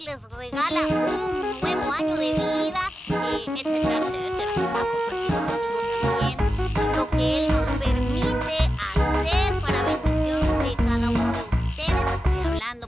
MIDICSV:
0, 0, Header, 1, 6, 480
1, 0, Start_track
1, 0, Key_signature, 5, "minor"
1, 0, Tempo, 366524
1, 694, Time_signature, 4, 2, 24, 8
1, 16488, End_track
2, 0, Start_track
2, 0, Title_t, "Transistor combo organ"
2, 0, Program_c, 0, 18
2, 688, Note_on_c, 0, 61, 62
2, 797, Note_off_c, 0, 61, 0
2, 923, Note_on_c, 0, 63, 73
2, 1399, Note_on_c, 0, 66, 83
2, 1424, Note_off_c, 0, 63, 0
2, 1853, Note_off_c, 0, 66, 0
2, 1872, Note_on_c, 0, 68, 93
2, 1985, Note_off_c, 0, 68, 0
2, 2124, Note_on_c, 0, 66, 85
2, 2352, Note_off_c, 0, 66, 0
2, 2371, Note_on_c, 0, 68, 77
2, 2480, Note_off_c, 0, 68, 0
2, 2609, Note_on_c, 0, 63, 78
2, 2828, Note_off_c, 0, 63, 0
2, 2844, Note_on_c, 0, 63, 69
2, 3519, Note_off_c, 0, 63, 0
2, 4546, Note_on_c, 0, 61, 68
2, 4652, Note_off_c, 0, 61, 0
2, 4782, Note_on_c, 0, 63, 81
2, 5256, Note_on_c, 0, 66, 74
2, 5273, Note_off_c, 0, 63, 0
2, 5748, Note_on_c, 0, 68, 89
2, 5750, Note_off_c, 0, 66, 0
2, 5987, Note_on_c, 0, 66, 93
2, 5988, Note_off_c, 0, 68, 0
2, 6092, Note_off_c, 0, 66, 0
2, 6213, Note_on_c, 0, 70, 90
2, 6660, Note_off_c, 0, 70, 0
2, 6701, Note_on_c, 0, 66, 80
2, 6922, Note_off_c, 0, 66, 0
2, 6954, Note_on_c, 0, 68, 88
2, 7058, Note_off_c, 0, 68, 0
2, 7190, Note_on_c, 0, 70, 79
2, 8090, Note_off_c, 0, 70, 0
2, 8379, Note_on_c, 0, 68, 87
2, 8486, Note_off_c, 0, 68, 0
2, 8625, Note_on_c, 0, 66, 84
2, 8731, Note_off_c, 0, 66, 0
2, 8871, Note_on_c, 0, 68, 99
2, 9086, Note_off_c, 0, 68, 0
2, 9091, Note_on_c, 0, 63, 72
2, 9200, Note_off_c, 0, 63, 0
2, 9326, Note_on_c, 0, 63, 78
2, 9999, Note_off_c, 0, 63, 0
2, 10060, Note_on_c, 0, 61, 75
2, 10166, Note_off_c, 0, 61, 0
2, 10283, Note_on_c, 0, 59, 59
2, 10958, Note_off_c, 0, 59, 0
2, 12195, Note_on_c, 0, 68, 88
2, 12443, Note_on_c, 0, 66, 93
2, 12452, Note_off_c, 0, 68, 0
2, 12554, Note_off_c, 0, 66, 0
2, 12675, Note_on_c, 0, 68, 95
2, 12919, Note_on_c, 0, 63, 77
2, 12932, Note_off_c, 0, 68, 0
2, 13031, Note_off_c, 0, 63, 0
2, 13142, Note_on_c, 0, 63, 75
2, 13881, Note_on_c, 0, 61, 72
2, 13900, Note_off_c, 0, 63, 0
2, 13992, Note_off_c, 0, 61, 0
2, 14134, Note_on_c, 0, 58, 63
2, 14804, Note_off_c, 0, 58, 0
2, 16058, Note_on_c, 0, 66, 78
2, 16280, Note_off_c, 0, 66, 0
2, 16298, Note_on_c, 0, 64, 78
2, 16488, Note_off_c, 0, 64, 0
2, 16488, End_track
3, 0, Start_track
3, 0, Title_t, "Accordion"
3, 0, Program_c, 1, 21
3, 1158, Note_on_c, 1, 59, 67
3, 1158, Note_on_c, 1, 63, 52
3, 1170, Note_on_c, 1, 68, 70
3, 1502, Note_off_c, 1, 59, 0
3, 1503, Note_off_c, 1, 63, 0
3, 1508, Note_off_c, 1, 68, 0
3, 2127, Note_on_c, 1, 59, 62
3, 2132, Note_on_c, 1, 63, 60
3, 2136, Note_on_c, 1, 68, 62
3, 2467, Note_off_c, 1, 59, 0
3, 2470, Note_off_c, 1, 63, 0
3, 2472, Note_off_c, 1, 68, 0
3, 3095, Note_on_c, 1, 59, 61
3, 3103, Note_on_c, 1, 63, 56
3, 3105, Note_on_c, 1, 68, 67
3, 3431, Note_off_c, 1, 59, 0
3, 3435, Note_off_c, 1, 63, 0
3, 3436, Note_off_c, 1, 68, 0
3, 4053, Note_on_c, 1, 59, 80
3, 4060, Note_on_c, 1, 63, 68
3, 4064, Note_on_c, 1, 68, 77
3, 4390, Note_off_c, 1, 59, 0
3, 4394, Note_off_c, 1, 63, 0
3, 4396, Note_off_c, 1, 68, 0
3, 5009, Note_on_c, 1, 58, 65
3, 5013, Note_on_c, 1, 61, 59
3, 5020, Note_on_c, 1, 66, 66
3, 5348, Note_off_c, 1, 58, 0
3, 5350, Note_off_c, 1, 61, 0
3, 5354, Note_off_c, 1, 66, 0
3, 5976, Note_on_c, 1, 58, 67
3, 5978, Note_on_c, 1, 61, 57
3, 5981, Note_on_c, 1, 66, 73
3, 6311, Note_off_c, 1, 58, 0
3, 6312, Note_off_c, 1, 61, 0
3, 6314, Note_off_c, 1, 66, 0
3, 6922, Note_on_c, 1, 58, 72
3, 6928, Note_on_c, 1, 61, 60
3, 6930, Note_on_c, 1, 63, 70
3, 7264, Note_off_c, 1, 58, 0
3, 7267, Note_off_c, 1, 61, 0
3, 7268, Note_off_c, 1, 63, 0
3, 7869, Note_on_c, 1, 58, 77
3, 7877, Note_on_c, 1, 66, 78
3, 7881, Note_on_c, 1, 61, 67
3, 8218, Note_off_c, 1, 58, 0
3, 8222, Note_off_c, 1, 66, 0
3, 8224, Note_off_c, 1, 61, 0
3, 8852, Note_on_c, 1, 59, 66
3, 8852, Note_on_c, 1, 63, 61
3, 8860, Note_on_c, 1, 68, 76
3, 9189, Note_off_c, 1, 59, 0
3, 9189, Note_off_c, 1, 63, 0
3, 9193, Note_off_c, 1, 68, 0
3, 9814, Note_on_c, 1, 63, 63
3, 9815, Note_on_c, 1, 59, 61
3, 9824, Note_on_c, 1, 70, 68
3, 10150, Note_off_c, 1, 63, 0
3, 10151, Note_off_c, 1, 59, 0
3, 10155, Note_off_c, 1, 70, 0
3, 10766, Note_on_c, 1, 59, 63
3, 10771, Note_on_c, 1, 63, 59
3, 10781, Note_on_c, 1, 71, 66
3, 11106, Note_off_c, 1, 59, 0
3, 11109, Note_off_c, 1, 63, 0
3, 11113, Note_off_c, 1, 71, 0
3, 11728, Note_on_c, 1, 59, 84
3, 11730, Note_on_c, 1, 63, 74
3, 11735, Note_on_c, 1, 68, 85
3, 12067, Note_off_c, 1, 59, 0
3, 12068, Note_off_c, 1, 63, 0
3, 12071, Note_off_c, 1, 68, 0
3, 12682, Note_on_c, 1, 58, 70
3, 12690, Note_on_c, 1, 61, 59
3, 12698, Note_on_c, 1, 66, 78
3, 13024, Note_off_c, 1, 58, 0
3, 13028, Note_off_c, 1, 61, 0
3, 13032, Note_off_c, 1, 66, 0
3, 13652, Note_on_c, 1, 58, 64
3, 13657, Note_on_c, 1, 61, 59
3, 13657, Note_on_c, 1, 66, 67
3, 13989, Note_off_c, 1, 58, 0
3, 13991, Note_off_c, 1, 61, 0
3, 13992, Note_off_c, 1, 66, 0
3, 14601, Note_on_c, 1, 61, 54
3, 14604, Note_on_c, 1, 58, 69
3, 14605, Note_on_c, 1, 64, 69
3, 14944, Note_off_c, 1, 61, 0
3, 14946, Note_off_c, 1, 58, 0
3, 14946, Note_off_c, 1, 64, 0
3, 15552, Note_on_c, 1, 58, 80
3, 15561, Note_on_c, 1, 61, 68
3, 15564, Note_on_c, 1, 66, 76
3, 15900, Note_off_c, 1, 58, 0
3, 15904, Note_off_c, 1, 61, 0
3, 15905, Note_off_c, 1, 66, 0
3, 16488, End_track
4, 0, Start_track
4, 0, Title_t, "Fingered electric bass"
4, 0, Program_c, 2, 33
4, 8374, Note_on_c, 2, 32, 95
4, 9142, Note_off_c, 2, 32, 0
4, 9333, Note_on_c, 2, 35, 84
4, 9526, Note_off_c, 2, 35, 0
4, 9817, Note_on_c, 2, 32, 78
4, 10199, Note_off_c, 2, 32, 0
4, 10289, Note_on_c, 2, 32, 89
4, 11059, Note_off_c, 2, 32, 0
4, 11254, Note_on_c, 2, 35, 84
4, 11446, Note_off_c, 2, 35, 0
4, 11737, Note_on_c, 2, 37, 83
4, 12119, Note_off_c, 2, 37, 0
4, 12213, Note_on_c, 2, 30, 91
4, 12982, Note_off_c, 2, 30, 0
4, 13168, Note_on_c, 2, 34, 87
4, 13363, Note_off_c, 2, 34, 0
4, 13643, Note_on_c, 2, 30, 74
4, 14031, Note_off_c, 2, 30, 0
4, 14125, Note_on_c, 2, 30, 86
4, 14897, Note_off_c, 2, 30, 0
4, 15090, Note_on_c, 2, 34, 85
4, 15284, Note_off_c, 2, 34, 0
4, 15567, Note_on_c, 2, 30, 73
4, 15954, Note_off_c, 2, 30, 0
4, 16047, Note_on_c, 2, 37, 94
4, 16488, Note_off_c, 2, 37, 0
4, 16488, End_track
5, 0, Start_track
5, 0, Title_t, "Two-headed folk drums"
5, 8364, Note_on_c, 9, 37, 78
5, 8369, Note_on_c, 9, 36, 75
5, 8494, Note_off_c, 9, 37, 0
5, 8500, Note_off_c, 9, 36, 0
5, 8848, Note_on_c, 9, 37, 65
5, 8979, Note_off_c, 9, 37, 0
5, 9082, Note_on_c, 9, 37, 82
5, 9213, Note_off_c, 9, 37, 0
5, 9328, Note_on_c, 9, 36, 75
5, 9332, Note_on_c, 9, 37, 68
5, 9459, Note_off_c, 9, 36, 0
5, 9463, Note_off_c, 9, 37, 0
5, 9811, Note_on_c, 9, 36, 67
5, 9818, Note_on_c, 9, 37, 80
5, 9942, Note_off_c, 9, 36, 0
5, 9949, Note_off_c, 9, 37, 0
5, 10048, Note_on_c, 9, 37, 88
5, 10178, Note_off_c, 9, 37, 0
5, 10277, Note_on_c, 9, 37, 77
5, 10287, Note_on_c, 9, 36, 73
5, 10408, Note_off_c, 9, 37, 0
5, 10418, Note_off_c, 9, 36, 0
5, 10773, Note_on_c, 9, 37, 72
5, 10904, Note_off_c, 9, 37, 0
5, 11016, Note_on_c, 9, 37, 76
5, 11147, Note_off_c, 9, 37, 0
5, 11256, Note_on_c, 9, 36, 69
5, 11262, Note_on_c, 9, 37, 77
5, 11387, Note_off_c, 9, 36, 0
5, 11392, Note_off_c, 9, 37, 0
5, 11735, Note_on_c, 9, 36, 62
5, 11735, Note_on_c, 9, 37, 82
5, 11866, Note_off_c, 9, 36, 0
5, 11866, Note_off_c, 9, 37, 0
5, 11980, Note_on_c, 9, 37, 93
5, 12111, Note_off_c, 9, 37, 0
5, 12209, Note_on_c, 9, 37, 76
5, 12213, Note_on_c, 9, 36, 79
5, 12340, Note_off_c, 9, 37, 0
5, 12344, Note_off_c, 9, 36, 0
5, 12691, Note_on_c, 9, 37, 71
5, 12822, Note_off_c, 9, 37, 0
5, 12933, Note_on_c, 9, 37, 80
5, 13064, Note_off_c, 9, 37, 0
5, 13168, Note_on_c, 9, 36, 75
5, 13169, Note_on_c, 9, 37, 71
5, 13299, Note_off_c, 9, 36, 0
5, 13300, Note_off_c, 9, 37, 0
5, 13639, Note_on_c, 9, 37, 72
5, 13646, Note_on_c, 9, 36, 64
5, 13770, Note_off_c, 9, 37, 0
5, 13777, Note_off_c, 9, 36, 0
5, 13885, Note_on_c, 9, 37, 90
5, 14016, Note_off_c, 9, 37, 0
5, 14126, Note_on_c, 9, 37, 75
5, 14127, Note_on_c, 9, 36, 81
5, 14257, Note_off_c, 9, 37, 0
5, 14258, Note_off_c, 9, 36, 0
5, 14609, Note_on_c, 9, 37, 70
5, 14740, Note_off_c, 9, 37, 0
5, 14859, Note_on_c, 9, 37, 78
5, 14990, Note_off_c, 9, 37, 0
5, 15090, Note_on_c, 9, 36, 75
5, 15101, Note_on_c, 9, 37, 79
5, 15221, Note_off_c, 9, 36, 0
5, 15232, Note_off_c, 9, 37, 0
5, 15565, Note_on_c, 9, 37, 73
5, 15567, Note_on_c, 9, 36, 65
5, 15696, Note_off_c, 9, 37, 0
5, 15698, Note_off_c, 9, 36, 0
5, 15806, Note_on_c, 9, 37, 81
5, 15937, Note_off_c, 9, 37, 0
5, 16037, Note_on_c, 9, 37, 79
5, 16044, Note_on_c, 9, 36, 75
5, 16168, Note_off_c, 9, 37, 0
5, 16175, Note_off_c, 9, 36, 0
5, 16488, End_track
6, 0, Start_track
6, 0, Title_t, "Drums"
6, 687, Note_on_c, 9, 74, 59
6, 695, Note_on_c, 9, 63, 29
6, 818, Note_off_c, 9, 74, 0
6, 826, Note_off_c, 9, 63, 0
6, 1165, Note_on_c, 9, 73, 58
6, 1178, Note_on_c, 9, 63, 66
6, 1296, Note_off_c, 9, 73, 0
6, 1309, Note_off_c, 9, 63, 0
6, 1404, Note_on_c, 9, 73, 63
6, 1535, Note_off_c, 9, 73, 0
6, 1650, Note_on_c, 9, 74, 66
6, 1655, Note_on_c, 9, 63, 28
6, 1781, Note_off_c, 9, 74, 0
6, 1786, Note_off_c, 9, 63, 0
6, 2127, Note_on_c, 9, 73, 63
6, 2132, Note_on_c, 9, 63, 61
6, 2258, Note_off_c, 9, 73, 0
6, 2263, Note_off_c, 9, 63, 0
6, 2372, Note_on_c, 9, 73, 64
6, 2503, Note_off_c, 9, 73, 0
6, 2603, Note_on_c, 9, 74, 61
6, 2626, Note_on_c, 9, 63, 30
6, 2734, Note_off_c, 9, 74, 0
6, 2757, Note_off_c, 9, 63, 0
6, 3087, Note_on_c, 9, 73, 64
6, 3106, Note_on_c, 9, 63, 68
6, 3218, Note_off_c, 9, 73, 0
6, 3237, Note_off_c, 9, 63, 0
6, 3334, Note_on_c, 9, 73, 59
6, 3465, Note_off_c, 9, 73, 0
6, 3564, Note_on_c, 9, 74, 65
6, 3591, Note_on_c, 9, 63, 28
6, 3695, Note_off_c, 9, 74, 0
6, 3722, Note_off_c, 9, 63, 0
6, 4055, Note_on_c, 9, 73, 63
6, 4057, Note_on_c, 9, 63, 68
6, 4186, Note_off_c, 9, 73, 0
6, 4188, Note_off_c, 9, 63, 0
6, 4293, Note_on_c, 9, 73, 67
6, 4424, Note_off_c, 9, 73, 0
6, 4534, Note_on_c, 9, 74, 64
6, 4547, Note_on_c, 9, 63, 28
6, 4665, Note_off_c, 9, 74, 0
6, 4678, Note_off_c, 9, 63, 0
6, 5006, Note_on_c, 9, 73, 62
6, 5027, Note_on_c, 9, 63, 72
6, 5137, Note_off_c, 9, 73, 0
6, 5158, Note_off_c, 9, 63, 0
6, 5249, Note_on_c, 9, 73, 64
6, 5380, Note_off_c, 9, 73, 0
6, 5492, Note_on_c, 9, 74, 62
6, 5501, Note_on_c, 9, 63, 28
6, 5623, Note_off_c, 9, 74, 0
6, 5632, Note_off_c, 9, 63, 0
6, 5971, Note_on_c, 9, 73, 65
6, 5977, Note_on_c, 9, 63, 75
6, 6102, Note_off_c, 9, 73, 0
6, 6108, Note_off_c, 9, 63, 0
6, 6213, Note_on_c, 9, 73, 59
6, 6344, Note_off_c, 9, 73, 0
6, 6457, Note_on_c, 9, 74, 58
6, 6459, Note_on_c, 9, 63, 31
6, 6588, Note_off_c, 9, 74, 0
6, 6590, Note_off_c, 9, 63, 0
6, 6928, Note_on_c, 9, 63, 89
6, 6936, Note_on_c, 9, 73, 61
6, 7059, Note_off_c, 9, 63, 0
6, 7067, Note_off_c, 9, 73, 0
6, 7174, Note_on_c, 9, 63, 66
6, 7181, Note_on_c, 9, 73, 69
6, 7305, Note_off_c, 9, 63, 0
6, 7312, Note_off_c, 9, 73, 0
6, 7417, Note_on_c, 9, 74, 61
6, 7548, Note_off_c, 9, 74, 0
6, 7896, Note_on_c, 9, 64, 71
6, 7897, Note_on_c, 9, 73, 68
6, 8027, Note_off_c, 9, 64, 0
6, 8028, Note_off_c, 9, 73, 0
6, 8127, Note_on_c, 9, 73, 65
6, 8135, Note_on_c, 9, 64, 80
6, 8258, Note_off_c, 9, 73, 0
6, 8266, Note_off_c, 9, 64, 0
6, 8361, Note_on_c, 9, 74, 64
6, 8369, Note_on_c, 9, 65, 61
6, 8388, Note_on_c, 9, 63, 31
6, 8492, Note_off_c, 9, 74, 0
6, 8500, Note_off_c, 9, 65, 0
6, 8519, Note_off_c, 9, 63, 0
6, 8843, Note_on_c, 9, 73, 59
6, 8846, Note_on_c, 9, 65, 67
6, 8854, Note_on_c, 9, 63, 72
6, 8974, Note_off_c, 9, 73, 0
6, 8977, Note_off_c, 9, 65, 0
6, 8985, Note_off_c, 9, 63, 0
6, 9084, Note_on_c, 9, 65, 59
6, 9084, Note_on_c, 9, 73, 64
6, 9215, Note_off_c, 9, 65, 0
6, 9215, Note_off_c, 9, 73, 0
6, 9330, Note_on_c, 9, 65, 55
6, 9331, Note_on_c, 9, 74, 60
6, 9336, Note_on_c, 9, 63, 29
6, 9461, Note_off_c, 9, 65, 0
6, 9462, Note_off_c, 9, 74, 0
6, 9467, Note_off_c, 9, 63, 0
6, 9811, Note_on_c, 9, 63, 73
6, 9815, Note_on_c, 9, 65, 62
6, 9816, Note_on_c, 9, 73, 64
6, 9942, Note_off_c, 9, 63, 0
6, 9946, Note_off_c, 9, 65, 0
6, 9947, Note_off_c, 9, 73, 0
6, 10051, Note_on_c, 9, 73, 64
6, 10060, Note_on_c, 9, 65, 56
6, 10182, Note_off_c, 9, 73, 0
6, 10191, Note_off_c, 9, 65, 0
6, 10286, Note_on_c, 9, 74, 58
6, 10297, Note_on_c, 9, 65, 62
6, 10298, Note_on_c, 9, 63, 31
6, 10417, Note_off_c, 9, 74, 0
6, 10428, Note_off_c, 9, 65, 0
6, 10429, Note_off_c, 9, 63, 0
6, 10763, Note_on_c, 9, 73, 56
6, 10765, Note_on_c, 9, 65, 70
6, 10778, Note_on_c, 9, 63, 79
6, 10894, Note_off_c, 9, 73, 0
6, 10896, Note_off_c, 9, 65, 0
6, 10909, Note_off_c, 9, 63, 0
6, 11010, Note_on_c, 9, 73, 68
6, 11021, Note_on_c, 9, 65, 57
6, 11141, Note_off_c, 9, 73, 0
6, 11152, Note_off_c, 9, 65, 0
6, 11254, Note_on_c, 9, 65, 57
6, 11255, Note_on_c, 9, 74, 61
6, 11256, Note_on_c, 9, 63, 31
6, 11385, Note_off_c, 9, 65, 0
6, 11386, Note_off_c, 9, 74, 0
6, 11387, Note_off_c, 9, 63, 0
6, 11733, Note_on_c, 9, 65, 60
6, 11734, Note_on_c, 9, 63, 64
6, 11734, Note_on_c, 9, 73, 73
6, 11864, Note_off_c, 9, 65, 0
6, 11865, Note_off_c, 9, 63, 0
6, 11865, Note_off_c, 9, 73, 0
6, 11973, Note_on_c, 9, 65, 63
6, 11976, Note_on_c, 9, 73, 67
6, 12104, Note_off_c, 9, 65, 0
6, 12107, Note_off_c, 9, 73, 0
6, 12212, Note_on_c, 9, 65, 63
6, 12219, Note_on_c, 9, 63, 29
6, 12219, Note_on_c, 9, 74, 65
6, 12343, Note_off_c, 9, 65, 0
6, 12350, Note_off_c, 9, 63, 0
6, 12350, Note_off_c, 9, 74, 0
6, 12692, Note_on_c, 9, 65, 71
6, 12693, Note_on_c, 9, 63, 79
6, 12698, Note_on_c, 9, 73, 61
6, 12823, Note_off_c, 9, 65, 0
6, 12824, Note_off_c, 9, 63, 0
6, 12829, Note_off_c, 9, 73, 0
6, 12936, Note_on_c, 9, 65, 61
6, 12943, Note_on_c, 9, 73, 68
6, 13067, Note_off_c, 9, 65, 0
6, 13074, Note_off_c, 9, 73, 0
6, 13174, Note_on_c, 9, 63, 28
6, 13179, Note_on_c, 9, 65, 61
6, 13183, Note_on_c, 9, 74, 62
6, 13304, Note_off_c, 9, 63, 0
6, 13310, Note_off_c, 9, 65, 0
6, 13314, Note_off_c, 9, 74, 0
6, 13646, Note_on_c, 9, 63, 70
6, 13659, Note_on_c, 9, 73, 68
6, 13660, Note_on_c, 9, 65, 62
6, 13660, Note_on_c, 9, 66, 58
6, 13777, Note_off_c, 9, 63, 0
6, 13790, Note_off_c, 9, 73, 0
6, 13791, Note_off_c, 9, 65, 0
6, 13791, Note_off_c, 9, 66, 0
6, 13885, Note_on_c, 9, 65, 63
6, 13897, Note_on_c, 9, 73, 67
6, 14016, Note_off_c, 9, 65, 0
6, 14028, Note_off_c, 9, 73, 0
6, 14128, Note_on_c, 9, 65, 67
6, 14134, Note_on_c, 9, 74, 62
6, 14136, Note_on_c, 9, 63, 29
6, 14259, Note_off_c, 9, 65, 0
6, 14265, Note_off_c, 9, 74, 0
6, 14267, Note_off_c, 9, 63, 0
6, 14602, Note_on_c, 9, 63, 76
6, 14607, Note_on_c, 9, 65, 72
6, 14607, Note_on_c, 9, 73, 61
6, 14733, Note_off_c, 9, 63, 0
6, 14738, Note_off_c, 9, 65, 0
6, 14738, Note_off_c, 9, 73, 0
6, 14845, Note_on_c, 9, 73, 65
6, 14847, Note_on_c, 9, 65, 57
6, 14976, Note_off_c, 9, 73, 0
6, 14978, Note_off_c, 9, 65, 0
6, 15080, Note_on_c, 9, 63, 31
6, 15089, Note_on_c, 9, 65, 60
6, 15091, Note_on_c, 9, 74, 66
6, 15211, Note_off_c, 9, 63, 0
6, 15220, Note_off_c, 9, 65, 0
6, 15222, Note_off_c, 9, 74, 0
6, 15553, Note_on_c, 9, 63, 71
6, 15564, Note_on_c, 9, 73, 66
6, 15570, Note_on_c, 9, 65, 65
6, 15684, Note_off_c, 9, 63, 0
6, 15695, Note_off_c, 9, 73, 0
6, 15701, Note_off_c, 9, 65, 0
6, 15805, Note_on_c, 9, 73, 65
6, 15814, Note_on_c, 9, 65, 60
6, 15936, Note_off_c, 9, 73, 0
6, 15945, Note_off_c, 9, 65, 0
6, 16042, Note_on_c, 9, 63, 28
6, 16046, Note_on_c, 9, 74, 68
6, 16059, Note_on_c, 9, 65, 66
6, 16173, Note_off_c, 9, 63, 0
6, 16177, Note_off_c, 9, 74, 0
6, 16190, Note_off_c, 9, 65, 0
6, 16488, End_track
0, 0, End_of_file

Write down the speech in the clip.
les regala un nuevo año de vida, eh, etcétera, etcétera. A compartir contigo también lo que Él nos permite hacer para bendición de cada uno de ustedes. Estoy hablando,